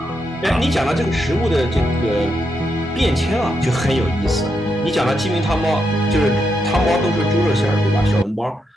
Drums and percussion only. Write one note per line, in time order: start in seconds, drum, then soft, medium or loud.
0.50 taiko medium
1.13 taiko medium
1.35 taiko mid medium
1.76 taiko medium
3.01 taiko medium
3.62 taiko mid medium
3.84 taiko high medium
4.05 taiko low medium
4.26 taiko medium
5.50 taiko medium
6.13 taiko medium
6.35 taiko mid medium
6.75 taiko loud
8.00 taiko medium